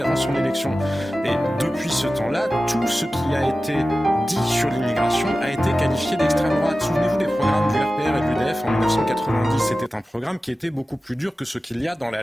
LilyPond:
<<
  \new Staff \with { instrumentName = "Grand piano" } { \time 2/4 \key ees \major \tempo 4 = 97 <e' e''>16 <f' f''>16 <e' e''>8. <d' d''>8 <e' e''>16 | <d' d''>16 <c' c''>16 <d' d''>16 <ees' ees''>8 <d' d''>8 <c' c''>16 | <aes' f'' aes''>8 <f' f''>8. <ees' ees''>16 <g' ees'' g''>8~ | <g' ees'' g''>16 <aes' aes''>16 <g' g''>8. <f' f''>8 <ees' ees''>16 |
<f' f''>16 <g' g''>16 <f' f''>8. <ees' ees''>8 <f' f''>16 | <d' d''>16 <c' c''>16 <d' d''>16 <ees' ees''>8 <d' d''>8 <c' c''>16 | <c'' aes'' c'''>8 <aes' aes''>8. <ees' ees''>16 <ges' ees'' ges''>8~ | <ges' ees'' ges''>16 <bes' bes''>16 <a' a''>8. <bes' bes''>16 <c'' c'''>8 | }
  \new Staff \with { instrumentName = "Grand piano" } { \clef bass \time 2/4 \key ees \major <c, c>8 <g bes c'>8 <g,, g,>8 <g bes c'>8 | <f,, f,>8 <f a c'>8 <c, c>8 <f a c'>8 | <bes,, bes,>8 <aes bes d'>8 <f,, f,>8 <aes bes d'>8 | <ees, ees>8 <g bes ees'>8 <bes,, bes,>8 <g bes ees'>8 |
<bes,, bes,>8 <aes bes d'>8 <f,, f,>8 <aes bes d'>8 | <ees, ees>8 <g bes ees'>8 <bes,, bes,>8 <g bes ees'>8 | <aes,, aes,>8 <aes c' ees'>8 <ees, ees>8 <aes c' ees'>8 | <a,, a,>8 <fis c' ees'>8 <a,, a,>8 <fis c' ees'>8 | }
>>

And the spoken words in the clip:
avant son élection. Et depuis ce temps-là, tout ce qui a été dit sur l'immigration a été qualifié d'extrême droite. Souvenez-vous des programmes du RPR et de l'UDF en 1990. C'était un programme qui était beaucoup plus dur que ce qu'il y a dans la